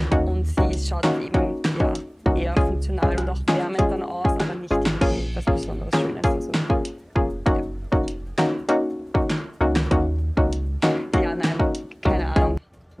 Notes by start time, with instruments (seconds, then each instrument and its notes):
0.11 sub bass D#2, synth pluck A#3 C#4 D#4 F#4, kick, closed hi-hat
0.57 sub bass C#2, synth pluck A#3 C#4 D#4 F#4, kick
0.73 closed hi-hat
1.03 synth pluck A#3 C#4 D#4 F#4, snare
1.34 synth pluck A#3 C#4 D#4 F#4, kick, closed hi-hat
1.65 snare
1.80 synth pluck A#3 C#4 D#4 F#4, kick
1.95 closed hi-hat
2.26 sub bass C2, synth pluck A#3 C#4 D#4 F#4, kick
2.56 sub bass C#2, synth pluck G#3 C#4 F4 G#4, kick, closed hi-hat
3.02 sub bass C2, synth pluck G#3 C#4 F4 G#4, kick
3.18 cross-stick, closed hi-hat
3.48 synth pluck G#3 C#4 F4 G#4, snare
3.79 synth pluck G#3 C#4 F4 G#4, kick, closed hi-hat
4.24 synth pluck G#3 C#4 F4 G#4, kick
4.40 cross-stick, snare, closed hi-hat
4.71 sub bass G#1, synth pluck G#3 C#4 F4 G#4
4.86 snare
5.01 sub bass A#1, synth pluck A#3 C#4 F4 G#4, kick, closed hi-hat, crash
5.47 sub bass G#1, synth pluck A#3 C#4 F4 G#4, kick
5.63 closed hi-hat
5.93 synth pluck A#3 C#4 F4 G#4, snare
6.24 synth pluck A#3 C#4 F4 G#4, kick, closed hi-hat
6.54 snare
6.70 synth pluck A#3 C#4 F4 G#4, kick
6.85 closed hi-hat
7.16 sub bass F1, synth pluck A#3 C#4 F4 G#4, kick
7.46 sub bass F#1, synth pluck A#3 C#4 D#4 F#4, kick, closed hi-hat
7.92 sub bass F1, synth pluck A#3 C#4 D#4 F#4, kick
8.08 closed hi-hat
8.38 synth pluck A#3 C#4 D#4 F#4, snare
8.69 synth pluck A#3 C#4 D#4 F#4, closed hi-hat
9.14 synth pluck A#3 C#4 D#4 F#4, kick
9.30 snare, closed hi-hat
9.61 sub bass C#2, synth pluck A#3 C#4 D#4 F#4
9.76 snare
9.91 sub bass D#2, synth pluck A#3 C#4 D#4 F#4, kick, closed hi-hat
10.37 sub bass C#2, synth pluck A#3 C#4 D#4 F#4, kick
10.53 closed hi-hat
10.83 synth pluck A#3 C#4 D#4 F#4, snare
11.13 synth pluck A#3 C#4 D#4 F#4, kick, closed hi-hat
11.44 snare
11.59 synth pluck A#3 C#4 D#4 F#4, kick
11.75 closed hi-hat
12.05 sub bass C2, synth pluck A#3 C#4 D#4 F#4, kick
12.36 sub bass C#2, synth pluck G#3 C#4 F4 G#4, kick, closed hi-hat